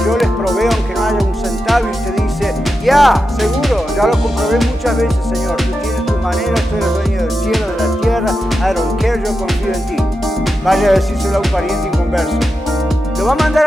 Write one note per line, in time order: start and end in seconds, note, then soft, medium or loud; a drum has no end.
0.00 0.15 D2 medium
0.00 0.10 A3 medium
0.00 0.13 E4 medium
0.00 0.13 F4 medium
0.00 1.01 F4 medium
0.00 0.13 C5 loud
0.00 0.19 C5 medium
0.00 0.21 D5 medium
0.00 0.21 E5 medium
0.00 1.01 C6 medium
0.00 0.19 D6 medium
0.00 1.01 D6 medium
0.00 0.23 E6 medium
0.12 snare soft
0.12 closed hi-hat soft
0.22 0.53 G1 loud
0.22 0.44 A#3 medium
0.22 0.31 F4 medium
0.22 0.44 F4 medium
0.22 2.18 G4 medium
0.22 2.16 A4 medium
0.22 0.44 A4 loud
0.22 4.09 F5 medium
0.22 4.09 G5 medium
0.22 kick loud
0.22 closed hi-hat medium
0.22 high conga medium
0.36 0.42 A3 medium
0.36 high conga medium
0.46 0.93 A#3 medium
0.46 0.93 F4 medium
0.46 0.93 A4 loud
0.46 4.91 F5 medium
0.46 closed hi-hat medium
0.46 open hi-hat loud
0.60 0.90 G1 medium
0.60 snare medium
0.60 closed hi-hat medium
0.60 high conga medium
0.71 0.83 A3 medium
0.71 2.96 A#3 medium
0.71 kick loud
0.71 snare loud
0.71 closed hi-hat medium
0.95 1.26 G1 medium
0.95 1.79 A#3 loud
0.95 1.04 F4 medium
0.95 1.79 F4 medium
0.95 1.80 A4 loud
0.95 closed hi-hat medium
0.95 open hi-hat medium
1.09 1.16 A3 medium
1.09 closed hi-hat medium
1.20 kick loud
1.20 closed hi-hat medium
1.34 1.63 D1 loud
1.34 closed hi-hat soft
1.34 high conga medium
1.44 1.56 A3 medium
1.44 closed hi-hat medium
1.44 open hi-hat loud
1.58 closed hi-hat soft
1.58 closed hi-hat medium
1.69 1.86 D1 loud
1.69 1.77 F4 medium
1.69 kick loud
1.69 snare loud
1.69 closed hi-hat medium
1.82 1.89 A3 medium
1.82 1.94 A#3 medium
1.82 1.95 F4 medium
1.82 1.95 C5 medium
1.82 closed hi-hat soft
1.93 2.10 G1 medium
1.93 closed hi-hat medium
1.93 open hi-hat medium
2.07 closed hi-hat medium
2.17 2.48 F1 loud
2.17 6.08 D#3 medium
2.17 2.32 G#3 medium
2.17 4.11 G#3 medium
2.17 2.30 C4 medium
2.17 2.32 D#4 medium
2.17 2.33 G4 loud
2.17 4.11 D#6 loud
2.17 kick loud
2.17 closed hi-hat medium
2.17 high conga medium
2.29 4.13 G#4 medium
2.29 closed hi-hat soft
2.29 high conga medium
2.29 low conga medium
2.42 2.88 G#3 medium
2.42 2.88 D#4 medium
2.42 2.50 G4 medium
2.42 2.89 G4 medium
2.42 kick medium
2.42 snare loud
2.42 closed hi-hat medium
2.42 open hi-hat loud
2.55 2.85 F1 medium
2.55 2.62 C4 medium
2.55 closed hi-hat medium
2.55 high conga medium
2.55 low conga medium
2.66 kick loud
2.66 snare loud
2.66 closed hi-hat medium
2.80 4.92 G5 medium
2.80 closed hi-hat soft
2.80 low conga medium
2.90 3.21 F1 medium
2.90 3.05 G#3 medium
2.90 3.03 C4 medium
2.90 3.06 D#4 medium
2.90 3.06 G4 loud
2.90 closed hi-hat medium
2.90 open hi-hat medium
3.05 closed hi-hat medium
3.15 3.23 G4 medium
3.15 kick loud
3.15 closed hi-hat medium
3.29 3.58 C2 loud
3.29 3.35 C4 medium
3.29 closed hi-hat soft
3.29 high conga medium
3.39 3.52 F4 medium
3.39 snare loud
3.39 snare medium
3.39 closed hi-hat medium
3.39 open hi-hat loud
3.53 3.60 C4 medium
3.53 snare loud
3.53 closed hi-hat medium
3.64 3.81 C2 loud
3.64 3.72 D#4 medium
3.64 kick loud
3.64 snare loud
3.64 closed hi-hat medium
3.78 snare loud
3.78 closed hi-hat soft
3.78 closed hi-hat medium
3.88 4.05 F1 medium
3.88 3.99 G#3 medium
3.88 3.99 D#4 medium
3.88 3.99 G4 loud
3.88 4.00 G#4 medium
3.88 closed hi-hat medium
3.88 open hi-hat medium
4.02 4.10 G#3 medium
4.02 4.10 D#4 medium
4.02 4.11 G4 loud
4.02 4.10 G4 loud
4.02 snare soft
4.02 closed hi-hat medium
4.12 4.43 C2 loud
4.12 4.25 A#3 medium
4.12 4.34 D4 medium
4.12 4.34 D#4 medium
4.12 4.34 A#4 loud
4.12 7.99 C5 medium
4.12 6.06 A#5 medium
4.12 7.99 D6 medium
4.12 kick loud
4.12 closed hi-hat medium
4.12 crash medium
4.12 high conga medium
4.26 6.87 C5 medium
4.26 high conga medium
4.37 4.83 D4 medium
4.37 4.45 D#4 medium
4.37 4.83 D#4 medium
4.37 4.84 A#4 loud
4.37 closed hi-hat medium
4.37 open hi-hat loud
4.51 4.80 C2 medium
4.51 4.57 A#3 medium
4.51 snare medium
4.51 closed hi-hat medium
4.51 high conga medium
4.61 kick loud
4.61 snare loud
4.61 closed hi-hat medium
4.61 closed hi-hat loud
4.85 5.16 C2 loud
4.85 4.98 A#3 medium
4.85 5.69 D4 loud
4.85 5.70 D#4 medium
4.85 5.70 A#4 loud
4.85 closed hi-hat medium
4.85 open hi-hat medium
4.93 8.70 D6 medium
5.00 6.08 A#5 medium
5.00 closed hi-hat medium
5.10 5.18 D#4 medium
5.10 kick loud
5.10 closed hi-hat medium
5.24 5.53 G1 loud
5.24 5.30 A#3 medium
5.24 closed hi-hat soft
5.24 high conga loud
5.35 closed hi-hat medium
5.35 open hi-hat loud
5.48 closed hi-hat soft
5.48 closed hi-hat medium
5.59 5.76 G1 loud
5.59 5.71 A#3 medium
5.59 kick loud
5.59 snare loud
5.59 closed hi-hat medium
5.72 5.85 D4 medium
5.72 5.85 D#4 medium
5.72 5.85 D5 medium
5.72 closed hi-hat soft
5.84 6.00 C2 medium
5.84 5.92 D#4 medium
5.84 closed hi-hat medium
5.84 open hi-hat medium
5.97 6.03 A#3 medium
5.97 snare soft
5.97 closed hi-hat medium
6.07 6.38 D2 loud
6.07 6.22 E4 medium
6.07 6.23 F4 medium
6.07 8.82 F4 medium
6.07 6.23 C5 loud
6.07 8.01 D5 medium
6.07 8.01 E5 medium
6.07 kick loud
6.07 closed hi-hat medium
6.07 high conga medium
6.22 closed hi-hat soft
6.22 high conga medium
6.32 6.44 A3 medium
6.32 6.78 E4 medium
6.32 6.79 F4 medium
6.32 6.79 C5 loud
6.32 closed hi-hat medium
6.32 open hi-hat loud
6.46 6.75 D2 medium
6.46 closed hi-hat medium
6.46 high conga medium
6.46 low conga medium
6.56 6.65 E4 medium
6.56 kick loud
6.56 snare loud
6.56 closed hi-hat medium
6.70 6.77 A3 medium
6.70 low conga loud
6.81 7.11 D2 loud
6.81 6.96 E4 medium
6.81 6.96 F4 medium
6.81 6.96 C5 loud
6.81 open hi-hat medium
6.95 8.82 C6 medium
6.95 8.03 E6 medium
6.95 closed hi-hat medium
7.05 7.17 A3 medium
7.05 kick loud
7.05 closed hi-hat medium
7.19 7.48 A1 loud
7.19 closed hi-hat soft
7.19 high conga loud
7.30 7.38 E4 medium
7.30 closed hi-hat medium
7.30 open hi-hat loud
7.44 7.50 A3 medium
7.44 snare medium
7.44 closed hi-hat medium
7.54 7.71 A1 loud
7.54 kick loud
7.54 snare loud
7.54 closed hi-hat medium
7.68 7.76 E4 medium
7.68 7.76 F4 medium
7.68 7.76 C5 medium
7.68 snare soft
7.68 closed hi-hat soft
7.78 7.95 D2 medium
7.78 7.91 A3 medium
7.78 7.93 E4 medium
7.78 7.93 F4 medium
7.78 7.94 C5 loud
7.78 closed hi-hat medium
7.78 open hi-hat loud
7.92 snare soft
7.92 closed hi-hat medium
8.02 8.33 G1 loud
8.02 8.24 A#3 medium
8.02 8.24 F4 medium
8.02 8.11 F4 medium
8.02 9.98 G4 medium
8.02 9.96 A4 medium
8.02 8.24 A4 loud
8.02 11.89 F5 medium
8.02 11.89 G5 medium
8.02 kick loud
8.02 closed hi-hat medium
8.02 high conga medium
8.17 8.23 A3 medium
8.17 high conga medium
8.27 8.73 A#3 medium
8.27 8.74 F4 medium
8.27 8.74 A4 loud
8.27 closed hi-hat medium
8.27 open hi-hat loud
8.39 8.70 G1 medium
8.39 10.59 A#3 medium
8.39 snare medium
8.39 closed hi-hat medium
8.39 high conga medium
8.51 8.64 A3 medium
8.51 12.72 F5 medium
8.51 kick loud
8.51 snare loud
8.51 closed hi-hat medium
8.75 9.07 G1 loud
8.75 9.59 A#3 loud
8.75 9.60 F4 medium
8.75 8.84 F4 medium
8.75 9.60 A4 loud
8.75 closed hi-hat medium
8.75 open hi-hat loud
8.90 8.96 A3 medium
8.90 closed hi-hat medium
9.00 kick loud
9.00 closed hi-hat medium
9.14 9.43 D1 loud
9.14 closed hi-hat soft
9.14 high conga loud
9.25 9.37 A3 medium
9.25 closed hi-hat medium
9.25 open hi-hat loud
9.39 closed hi-hat medium
9.39 closed hi-hat soft
9.49 9.66 D1 loud
9.49 9.57 F4 medium
9.49 kick loud
9.49 snare loud
9.49 closed hi-hat medium
9.63 9.69 A3 medium
9.63 9.75 A#3 medium
9.63 9.75 F4 medium
9.63 9.75 C5 medium
9.63 closed hi-hat soft
9.74 9.91 G1 medium
9.74 closed hi-hat medium
9.74 open hi-hat loud
9.87 snare medium
9.87 closed hi-hat medium
9.98 10.29 F1 loud
9.98 13.62 D#3 medium
9.98 10.13 G#3 medium
9.98 11.91 G#3 medium
9.98 10.10 C4 medium
9.98 10.13 D#4 medium
9.98 10.13 G4 loud
9.98 11.91 D#6 medium
9.98 kick loud
9.98 closed hi-hat medium
9.98 high conga medium
10.12 closed hi-hat soft
10.12 high conga medium
10.22 10.69 G#3 medium
10.22 10.69 D#4 medium
10.22 10.31 G4 medium
10.22 10.69 G4 loud
10.22 closed hi-hat medium
10.22 open hi-hat loud
10.36 10.65 F1 medium
10.36 10.42 C4 medium
10.36 11.93 G#4 medium
10.36 closed hi-hat medium
10.36 high conga medium
10.36 low conga medium
10.47 kick loud
10.47 snare loud
10.47 closed hi-hat medium
10.61 low conga medium
10.71 11.02 F1 loud
10.71 10.86 G#3 medium
10.71 10.83 C4 medium
10.71 10.86 D#4 medium
10.71 10.86 G4 loud
10.71 open hi-hat loud
10.71 open hi-hat medium
10.85 12.72 G5 medium
10.85 closed hi-hat medium
10.96 11.04 G4 medium
10.96 kick loud
10.96 closed hi-hat medium
11.09 11.38 C2 loud
11.09 11.16 C4 medium
11.09 closed hi-hat soft
11.09 high conga medium
11.20 11.25 D#4 medium
11.20 closed hi-hat medium
11.20 open hi-hat loud
11.33 snare medium
11.33 closed hi-hat soft
11.44 11.61 C2 loud
11.44 11.56 G4 medium
11.44 kick loud
11.44 snare loud
11.44 closed hi-hat medium
11.58 11.66 G#3 medium
11.58 11.66 D#4 medium
11.58 11.67 G4 medium
11.58 11.64 C5 medium
11.58 snare soft
11.58 closed hi-hat soft
11.68 11.86 F1 medium
11.68 11.83 G#3 loud
11.68 11.84 D#4 medium
11.68 11.84 G4 loud
11.68 closed hi-hat medium
11.68 open hi-hat medium
11.83 11.92 D#4 medium
11.83 snare soft
11.83 closed hi-hat soft
11.93 12.24 C2 loud
11.93 12.05 A#3 medium
11.93 12.14 D4 medium
11.93 12.14 D#4 medium
11.93 12.15 A#4 loud
11.93 13.62 C5 medium
11.93 13.62 A#5 medium
11.93 13.62 D6 medium
11.93 kick loud
11.93 closed hi-hat medium
11.93 high conga medium
12.07 13.62 C5 medium
12.07 high conga medium
12.17 12.64 D4 medium
12.17 12.64 D#4 medium
12.17 12.26 D#4 medium
12.17 12.64 A#4 loud
12.17 closed hi-hat medium
12.17 open hi-hat loud
12.31 12.60 C2 medium
12.31 12.38 A#3 medium
12.31 snare medium
12.31 closed hi-hat medium
12.31 high conga medium
12.42 kick loud
12.42 snare loud
12.42 closed hi-hat medium
12.65 12.97 C2 loud
12.65 12.78 A#3 medium
12.65 13.50 D4 loud
12.65 13.50 D#4 medium
12.65 13.51 A#4 loud
12.65 closed hi-hat medium
12.65 open hi-hat medium
12.80 13.62 A#5 medium
12.80 13.62 D6 medium
12.80 closed hi-hat medium
12.90 12.99 D#4 medium
12.90 kick loud
12.90 closed hi-hat medium
13.05 13.34 G1 loud
13.05 13.11 A#3 medium
13.05 closed hi-hat soft
13.05 high conga medium
13.15 closed hi-hat medium
13.15 open hi-hat loud
13.29 closed hi-hat medium
13.29 closed hi-hat soft
13.39 13.56 G1 loud
13.39 13.52 A#3 medium
13.39 kick loud
13.39 snare loud
13.39 closed hi-hat medium
13.53 13.62 D4 medium
13.53 13.62 D#4 medium
13.53 13.62 D5 medium
13.53 closed hi-hat soft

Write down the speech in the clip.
yo les proveo aunque no haya un centavo y usted dice, ya, seguro, ya lo comprobé muchas veces, Señor, tú tienes tus maneras, tú eres dueño del cielo, de la tierra, I don't care, yo confío en ti. Vaya a decírselo a un pariente inconverso. Lo va a mandar